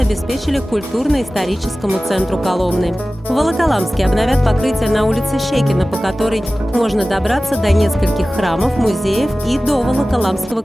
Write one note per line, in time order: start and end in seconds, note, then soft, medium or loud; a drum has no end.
0.02 0.37 E2 medium
0.02 0.13 G#3 medium
0.02 kick loud
0.02 closed hi-hat medium
0.02 shaker medium
0.15 0.21 G#3 medium
0.15 0.24 B3 medium
0.15 0.24 E4 medium
0.15 0.25 G#4 medium
0.22 0.28 G#3 medium
0.28 0.36 G#3 medium
0.28 0.46 B3 medium
0.28 0.46 E4 medium
0.28 0.46 B4 medium
0.28 cross-stick medium
0.28 closed hi-hat medium
0.28 shaker medium
0.37 0.44 G#3 medium
0.44 1.34 E2 medium
0.44 0.51 G#3 soft
0.44 closed hi-hat medium
0.44 shaker soft
0.52 0.58 G#3 medium
0.52 0.73 B3 medium
0.52 0.73 E4 medium
0.52 0.73 G#4 medium
0.52 kick medium
0.52 closed hi-hat medium
0.52 shaker medium
0.59 0.66 G#3 medium
0.67 0.73 G#3 medium
0.74 0.81 G#3 medium
0.82 0.89 G#3 medium
0.82 1.16 B3 medium
0.82 1.16 E4 medium
0.82 1.16 G#4 medium
0.82 cross-stick medium
0.82 closed hi-hat medium
0.82 shaker medium
0.90 0.97 G#3 medium
0.97 1.03 G#3 medium
0.97 closed hi-hat medium
0.97 shaker soft
1.04 1.11 G#3 medium
1.09 1.19 G#3 medium
1.09 kick loud
1.09 closed hi-hat medium
1.09 shaker medium
1.20 1.26 G#3 medium
1.27 1.33 G#3 medium
1.34 1.41 G#3 medium
1.34 1.54 B3 medium
1.34 1.54 E4 medium
1.34 1.54 G#4 medium
1.34 cross-stick medium
1.34 closed hi-hat medium
1.34 shaker medium
1.41 1.49 G#3 medium
1.51 1.62 E2 medium
1.51 closed hi-hat medium
1.51 shaker soft
1.63 1.86 B1 medium
1.63 1.80 B3 medium
1.63 1.80 E4 medium
1.63 1.81 G#4 medium
1.63 kick medium
1.63 closed hi-hat medium
1.63 shaker medium
1.89 2.42 E3 medium
1.89 1.99 B3 medium
1.89 1.99 E4 medium
1.89 2.00 G#4 medium
1.89 cross-stick medium
1.89 closed hi-hat medium
1.89 shaker medium
2.04 2.17 B3 medium
2.04 2.17 E4 medium
2.04 2.17 G#4 medium
2.04 closed hi-hat medium
2.04 shaker soft
2.18 2.40 A1 loud
2.18 shaker medium
2.32 2.39 A3 medium
2.32 2.40 C#4 medium
2.32 2.40 E4 medium
2.43 2.57 E3 medium
2.43 2.61 A3 medium
2.43 2.61 C#4 medium
2.43 2.61 F#4 medium
2.43 shaker medium
2.59 2.82 A1 medium
2.59 shaker soft
2.70 2.97 F#3 medium
2.70 3.12 A3 medium
2.70 3.12 C#4 medium
2.70 3.12 E4 medium
2.70 shaker medium
2.85 3.31 A1 medium
2.98 3.11 G#3 medium
2.98 shaker medium
3.12 shaker soft
3.25 3.50 A3 loud
3.25 shaker medium
3.39 3.62 E2 loud
3.39 3.47 A3 medium
3.39 3.47 C#4 medium
3.39 3.47 E4 medium
3.39 shaker soft
3.51 3.69 A3 medium
3.51 3.58 B3 medium
3.51 3.69 C#4 medium
3.51 3.69 E4 medium
3.51 shaker medium
3.59 3.66 B3 medium
3.66 3.89 A2 medium
3.66 3.73 B3 medium
3.75 3.95 A3 medium
3.75 3.80 B3 medium
3.75 3.95 C#4 medium
3.79 3.88 B3 medium
3.79 3.96 F#4 medium
3.79 shaker medium
3.89 4.26 G1 medium
3.89 3.96 B3 medium
3.93 shaker soft
4.04 4.29 A3 medium
4.04 4.59 B3 loud
4.04 4.29 C#4 medium
4.04 4.29 E4 medium
4.04 shaker medium
4.21 shaker soft
4.32 4.55 F#1 loud
4.32 shaker medium
4.46 4.54 A3 medium
4.46 4.54 C#4 medium
4.46 4.54 F#4 medium
4.58 5.13 A3 loud
4.58 4.76 A3 medium
4.58 4.75 C#4 medium
4.58 4.76 E4 medium
4.58 shaker medium
4.73 4.96 F#1 medium
4.73 shaker soft
4.85 5.27 A3 medium
4.85 5.27 C#4 medium
4.85 5.27 F#4 medium
4.85 shaker medium
5.00 5.45 F#1 medium
5.12 5.92 C#4 loud
5.12 shaker medium
5.27 shaker soft
5.40 shaker medium
5.53 5.77 C#2 loud
5.53 5.61 A3 medium
5.53 5.61 C#4 medium
5.53 5.61 F#4 medium
5.53 shaker soft
5.66 5.83 A3 medium
5.66 5.83 C#4 medium
5.66 5.83 G#4 medium
5.66 shaker medium
5.81 6.03 F#2 medium
5.93 6.10 A3 loud
5.93 6.10 C#4 medium
5.93 6.10 A4 loud
5.93 shaker medium
6.07 6.40 G#1 medium
6.07 shaker soft
6.19 6.27 G#3 loud
6.19 6.43 A3 medium
6.19 6.44 C#4 medium
6.19 6.44 F#4 medium
6.19 shaker medium
6.29 6.36 G#3 medium
6.35 6.42 G#3 medium
6.35 shaker soft
6.44 6.69 A1 loud
6.44 6.50 G#3 medium
6.44 shaker loud
6.51 6.57 G#3 medium
6.58 6.65 G#3 medium
6.58 6.68 A3 medium
6.58 6.68 C#4 medium
6.58 6.68 E4 medium
6.73 6.90 A3 medium
6.73 6.80 B3 medium
6.73 6.90 C#4 medium
6.73 6.90 F#4 medium
6.73 shaker medium
6.80 6.88 B3 medium
6.88 7.11 A1 medium
6.88 6.95 B3 medium
6.88 shaker soft
6.95 7.41 A3 medium
6.95 7.03 B3 medium
6.95 7.41 E4 medium
7.00 7.41 C#4 medium
7.00 shaker loud
7.04 7.10 B3 medium
7.11 7.59 A1 medium
7.11 7.29 B3 medium
7.27 7.56 C#4 loud
7.27 shaker medium
7.42 shaker soft
7.53 7.91 E4 loud
7.53 shaker medium
7.68 7.91 E2 loud
7.68 7.75 A3 medium
7.68 7.76 C#4 medium
7.68 7.76 E4 medium
7.68 shaker soft
7.80 7.97 A3 medium
7.80 7.98 C#4 medium
7.80 7.98 F#4 medium
7.80 shaker medium
7.90 8.28 D4 loud
7.95 8.17 A2 loud
8.06 8.24 A3 medium
8.06 8.24 C#4 medium
8.06 8.24 E4 medium
8.06 shaker loud
8.21 8.55 E2 medium
8.21 shaker soft
8.26 8.60 C#4 loud
8.33 8.59 A3 medium
8.33 8.59 C#4 medium
8.33 8.59 F#4 medium
8.33 shaker medium
8.47 shaker soft
8.60 8.83 E1 loud
8.60 8.89 B3 loud
8.60 shaker medium
8.74 8.83 G#3 medium
8.74 8.83 B3 medium
8.74 8.83 E4 medium
8.74 shaker soft
8.86 10.25 G#3 loud
8.86 9.04 G#3 medium
8.86 9.04 B3 medium
8.86 9.05 E4 medium
8.86 shaker medium
9.02 9.25 E1 medium
9.14 9.56 G#3 medium
9.14 9.56 B3 medium
9.14 9.56 E4 medium
9.14 shaker loud
9.28 9.74 E1 medium
9.28 shaker soft
9.40 shaker medium
9.54 shaker soft
9.66 shaker loud
9.81 10.05 B1 medium
9.81 9.90 G#3 medium
9.81 9.91 B3 medium
9.81 9.91 E4 medium
9.81 shaker soft
9.94 10.12 G#3 medium
9.94 10.13 B3 medium
9.94 10.13 E4 loud
9.94 shaker medium
10.09 10.32 E2 medium
10.09 shaker soft
10.21 10.49 F#3 medium
10.21 10.39 G#3 medium
10.21 10.38 B3 medium
10.21 10.38 C#4 medium
10.21 shaker loud
10.36 10.52 G#1 medium
10.36 shaker soft
10.48 shaker medium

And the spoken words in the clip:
обеспечили культурно-историческому центру Коломны. В Волоколамске обновят покрытие на улице Щекина, по которой можно добраться до нескольких храмов, музеев и до Волоколамского